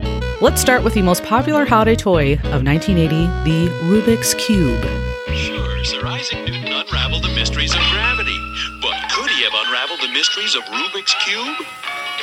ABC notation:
X:1
M:4/4
L:1/16
Q:1/4=100
K:Bmix
V:1 name="Tenor saxophone"
A B A F2 A F D2 =D B, ^D2 z3 | B,2 D2 F3 B8- B- | B12 z4 | z16 |]
V:2 name="Clean electric guitar"
[A,DGc] z2 [A,DGc] [A,DGc] z2 [A,DGc] z2 [A,DGc] z3 [A,DGc] z | [A,DGc] z2 [A,DGc] [A,DGc] z2 [A,DGc] z2 [A,DGc] z [A,DGd] z2 [A,DGd] | [A,DGc] z2 [A,DGc] [A,DGc] z2 [A,DGc] z2 [A,DGc] z [A,DGd] z2 [A,DGd] | [A,DGc]16 |]
V:3 name="Fingered electric bass" clef=bass
B,,,2 z D,, z B,,,2 z2 B,, z B,, F,,, z A,,, ^A,,, | B,,,2 z D,, z B,,,2 z B,, z2 B,, z2 B,,, ^A,,, | B,,,2 z D,, z B,,,2 z B,, z2 B,, z2 =D,, ^A,,, | B,,,16 |]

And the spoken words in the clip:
Let's start with the most popular holiday toy of 1980, the Rubik's Cube. Sure, Sir Isaac Newton unraveled the mysteries of gravity, but could he have unraveled the mysteries of Rubik's Cube?